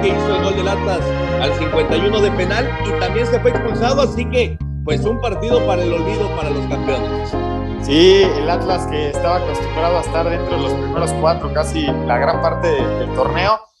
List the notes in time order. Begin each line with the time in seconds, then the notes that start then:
Already playing: C#4 F5 D#6
0.08 D#2 D#3 G#3 C#4 D#4 F4 G#4 D#5
0.38 F2
0.54 D#2 C#4 F4 A#4
0.99 C#2 F4 G#4 C5
1.28 D#2
1.45 F#1 C5
1.73 G1 G#3 C#4 D#4 G#4 A#4
1.89 G#1 G#2 G#3 A#3 C4 G4 A#4 G5 C6
2.18 G1
2.35 A#1 G#4
2.64 D#4 G4 A#4
2.80 G#1
3.09 C2
3.24 A#1
3.53 G#1 G#3 A#3 C4 G4
3.70 G#1 G#2 C3 G#3 A#3 C4 G4
3.99 C2
4.15 D#2
4.61 C#2
4.90 C2 C3 G3 A#3
5.05 F#1 G4 C5
5.35 G1 A#4 D#5
5.51 G#1 G#2 G#3 C4 D#4 G4 C5
5.81 D#4 G4 A#4
5.97 A#1
6.42 C2 C4 D#4 G#4
6.71 G#3 C4 D#4 G4 G#4
6.87 E1 G#3 C4 D#4 G5
7.33 F1 G#3 C4 D#4 F4 G#4
7.63 F4
7.78 G1 C4 D#4 G#4
8.23 G#1 G#2 C4 E4 F#4 G#4
8.53 C4 E4 F#4 B4
8.68 E1 C4 E4 F#4 G#4
9.14 F1 C#4 F4 G#4 C5
9.44 C#4 A#4
9.60 G#1
10.05 G#1 C4 C#4 G#4
10.34 C4 C#4 F4 G#4 C5
10.51 F1 C#3 F4 G#4 A#4
10.96 D#2 D#3 G#3 C#4 D#4 F4 G#4 A#4
11.27 F4
11.42 C#2 A#3 C#4 G4
11.88 D#2 D#3 C#4 D#4 G4 A#4
12.17 C#4 D#4 G4 A#4 D#5
12.26 F5
12.33 A#1 C#4 D#4 G4 C5 G5
12.63 A#5
12.79 G#1 G#2 C4 D#4 F4 G#4 C5
13.09 D#4 F4 A#4
13.25 C2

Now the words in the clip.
que hizo el gol del Atlas al 51 de penal y también se fue expulsado, así que pues un partido para el olvido para los campeones. Sí, el Atlas que estaba acostumbrado a estar dentro de los primeros cuatro, casi la gran parte del torneo,